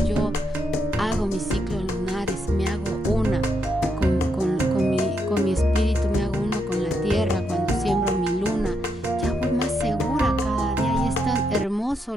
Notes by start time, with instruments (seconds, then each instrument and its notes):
Already playing: upright bass D#2, vibraphone D5
0.15 grand piano D3 D4 D5, high bongo, high conga, low timbale, maracas
0.35 vibraphone D5, high bongo, high conga, high timbale, maracas
0.54 grand piano D3 D4 D#4, vibraphone D#5, high conga, high timbale, maracas
0.73 grand piano D3 D4 D#4, vibraphone D5, high bongo, high conga, maracas
0.93 upright bass A#1, grand piano A#2 A#3 A#4, high bongo, high conga, low conga, high timbale, maracas
1.12 high bongo, high conga, low conga, maracas
1.31 grand piano D3 D4 D#4, high bongo, high conga, maracas
1.50 upright bass A#1, grand piano A#2 A#3 A#4, high bongo, low bongo, high conga, high timbale, low timbale, maracas
1.70 high bongo, high conga, maracas
1.89 grand piano A#2 A#3 A#4, high bongo, high conga, high timbale, maracas
2.08 high conga, high timbale, maracas
2.28 grand piano C#3 C#4 F4, high bongo, high conga, high timbale, maracas
2.47 upright bass D#2, grand piano A#2 A#3 A#4, high bongo, maracas
2.66 high bongo, high conga, high timbale, maracas
2.85 grand piano A#2 A#3 A#4, high bongo, high conga, high timbale, maracas
3.05 upright bass G#1, high bongo, low bongo, high conga, low timbale, maracas
3.24 grand piano C3 C4 C5, high bongo, high conga, high timbale, maracas
3.43 vibraphone D#5, high bongo, high timbale, maracas
3.62 grand piano D#3 D#4 G4, vibraphone F5, high conga, high timbale, maracas
3.82 grand piano D#3 D#4 G4, vibraphone D#5, high bongo, high conga, maracas
4.01 upright bass D#2, grand piano C3 C4 C5, high bongo, high conga, low conga, high timbale, maracas
4.21 high bongo, high conga, low conga, maracas
4.40 grand piano D#3 D#4 G4, high bongo, high conga, maracas
4.59 upright bass F#2, grand piano C3 C4 C5, high bongo, low bongo, high conga, high timbale, maracas
4.78 vibraphone D#5, high bongo, high conga, maracas
4.98 grand piano A#2 A#3 A#4, vibraphone E5, high bongo, high conga, high timbale, maracas
5.17 vibraphone G#4, high conga, high timbale, maracas
5.37 grand piano C#3 C#4 E4, vibraphone C#5, high bongo, high conga, high timbale, maracas
5.56 upright bass C#2, grand piano A#2 A#3 A#4, vibraphone D#5, high bongo, maracas
5.76 high bongo, high conga, high timbale, maracas
5.95 grand piano A#2 A#3 A#4, high bongo, high conga, high timbale, maracas
6.14 upright bass B1, high bongo, low bongo, high conga, low timbale, maracas
6.33 grand piano A#2 A#3 A#4, high bongo, high conga, high timbale, maracas
6.52 vibraphone A#4, high bongo, high conga, high timbale, maracas
6.72 grand piano D#3 D#4 F#4, vibraphone B4, high conga, high timbale, maracas
6.91 grand piano D#3 D#4 F#4, vibraphone A#4, high bongo, high conga, maracas
7.10 upright bass F#2, grand piano A#2 A#3 A#4, vibraphone C#5, high bongo, high conga, low conga, high timbale, maracas
7.29 vibraphone D#5, high bongo, high conga, low conga, maracas
7.49 grand piano D#3 D#4 F#4, vibraphone F5, high bongo, high conga, maracas
7.68 upright bass A#1, grand piano A#2 A#3 A#4, vibraphone F#5, high bongo, low bongo, high conga, high timbale, low timbale, maracas
7.87 vibraphone G#5, high bongo, high conga, maracas
8.07 grand piano A#2 A#3 A#4, high bongo, high conga, high timbale, maracas
8.26 high conga, high timbale, maracas
8.45 grand piano D3 D4 F4, high bongo, high conga, high timbale, maracas
8.64 upright bass F2, grand piano A#2 A#3 A#4, high bongo, maracas
8.84 high bongo, high conga, high timbale, maracas
9.03 grand piano A#2 A#3 A#4, vibraphone F5, high bongo, high conga, high timbale, maracas
9.23 upright bass D#2, vibraphone D#5, high bongo, low bongo, high conga, low timbale, maracas
9.42 grand piano A#2 A#3 A#4, vibraphone C#5, high bongo, high conga, high timbale, maracas
9.62 vibraphone D5, high bongo, high conga, high timbale, maracas
9.80 grand piano D3 D4 D#4, vibraphone F5, high conga, high timbale
9.99 grand piano D3 D4 D#4, vibraphone A#5, high bongo, high conga, maracas
10.19 upright bass C2, grand piano C3 C4 C5, vibraphone D6, high bongo, high conga, low conga, high timbale, maracas
10.39 vibraphone C6, high bongo, high conga, maracas
10.58 grand piano E3 E4 G4, vibraphone G#5, high bongo, high conga, maracas
10.77 upright bass F2, grand piano C3 C4 C5, vibraphone A#5, high bongo, low bongo, high conga, high timbale, maracas
10.97 vibraphone G5, high bongo, high conga, maracas
11.16 grand piano C3 C4 C5, vibraphone G#5, high bongo, high conga, high timbale, maracas
11.35 high conga, high timbale, maracas
11.54 grand piano D#3 D#4 F4, high bongo, high conga, high timbale, maracas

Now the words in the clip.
yo hago mis ciclos lunares, me hago una con, mi espíritu, me hago uno con la tierra, cuando siembro mi luna, ya voy más segura cada día y es tan hermoso